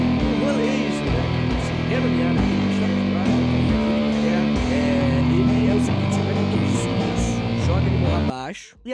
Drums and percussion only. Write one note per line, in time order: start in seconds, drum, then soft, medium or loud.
0.20 kick loud
0.20 crash medium
0.45 snare soft
0.64 crash loud
1.07 kick loud
1.07 crash medium
1.51 kick loud
1.51 crash medium
1.95 crash medium
2.38 kick loud
2.38 crash medium
2.81 crash medium
3.25 snare loud
3.25 crash medium
3.69 kick loud
3.69 crash medium
4.12 crash medium
4.56 kick loud
4.56 crash loud
5.00 high tom medium
5.22 high tom medium
5.46 snare medium
5.68 snare medium
5.87 mid tom medium
6.12 snare medium
6.34 snare medium
6.53 mid tom medium
6.74 mid tom loud
6.99 snare medium
7.18 kick loud
7.40 mid tom medium
7.61 floor tom loud
7.83 floor tom loud
8.04 floor tom loud